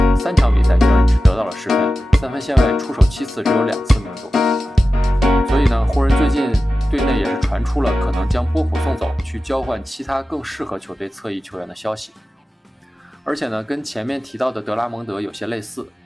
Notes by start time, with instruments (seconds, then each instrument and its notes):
Already playing: sub bass F#1
0.20 grand piano F#4 A#4, closed hi-hat
0.37 sub bass A#1, kick, cross-stick, closed hi-hat
0.63 grand piano F#4 A#4, closed hi-hat
0.81 grand piano A#3 C#4 F#4 A#4, closed hi-hat
1.08 closed hi-hat
1.25 kick, closed hi-hat
1.52 closed hi-hat
1.69 grand piano A#3 D#4 F#4 A#4, closed hi-hat
1.96 closed hi-hat
2.13 kick, cross-stick, closed hi-hat
2.41 closed hi-hat
2.57 grand piano A#3 D#4 F#4 A#4, kick, closed hi-hat
2.84 closed hi-hat
3.01 kick, closed hi-hat
3.28 closed hi-hat
3.45 grand piano A#3 D#4 F#4 A#4, closed hi-hat
3.72 grand piano F#4 A#4, closed hi-hat
3.90 kick, cross-stick, closed hi-hat
4.17 closed hi-hat
4.33 grand piano A#3 D#4 F#4 A#4, open hi-hat
4.60 closed hi-hat
4.78 sub bass F#1, kick, closed hi-hat
5.04 closed hi-hat
5.22 grand piano A#3 C#4 F#4 A#4, clean electric guitar C#4 F#4 A#4, closed hi-hat
5.48 sub bass G#1, clean electric guitar C#4 F#4 A#4, closed hi-hat
5.66 sub bass A#1, kick, cross-stick, closed hi-hat
5.93 sub bass B1, closed hi-hat
6.10 sub bass A#1, grand piano A#3 C#4 F#4 A#4, clean electric guitar C#4 F#4 A#4, kick, closed hi-hat
6.36 clean electric guitar C#4 F#4 A#4, closed hi-hat
6.54 sub bass G#1, kick, closed hi-hat
6.81 closed hi-hat
6.98 sub bass F#1, grand piano A#3 C#4 F#4 A#4, clean electric guitar C#4 F#4 A#4, closed hi-hat
7.24 grand piano A#3 C#4 F#4 A#4, clean electric guitar C#4 F#4 A#4, closed hi-hat
7.43 sub bass A#1, kick, cross-stick, closed hi-hat
7.70 closed hi-hat
7.86 grand piano A#3 C#4 F#4 A#4, clean electric guitar C#4 F#4 A#4, closed hi-hat
8.13 clean electric guitar C#4 F#4 A#4, closed hi-hat
8.31 sub bass D#2, kick, closed hi-hat
8.57 closed hi-hat
8.75 grand piano A#3 D#4 F#4 A#4, clean electric guitar F#4 A#4 D#5, closed hi-hat
9.01 sub bass C#2, clean electric guitar F#4 A#4 D#5, closed hi-hat
9.19 sub bass D#2, kick, cross-stick, closed hi-hat
9.46 sub bass B1, closed hi-hat
9.63 sub bass C#2, grand piano A#3 D#4 F#4 A#4, clean electric guitar F#4 A#4 D#5, kick, closed hi-hat
9.90 closed hi-hat
10.07 sub bass D#2, kick, closed hi-hat
10.34 closed hi-hat
10.51 sub bass C#2, grand piano A#3 D#4 F#4 A#4, clean electric guitar F#4 A#4 D#5, closed hi-hat
10.78 closed hi-hat
10.96 kick, snare
11.23 snare
11.39 grand piano A#3 D#4 F#4 A#4, clean electric guitar F#4 A#4 D#5, mid tom
11.65 grand piano F#4 A#4, clean electric guitar F#4 A#4 D#5, snare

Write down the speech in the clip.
三场比赛居然只得到了十分，三分线外出手七次，只有两次命中。所以呢，湖人最近队内也是传出了可能将波普送走，去交换其他更适合球队侧翼球员的消息。而且呢，跟前面提到的德拉蒙德有些类似，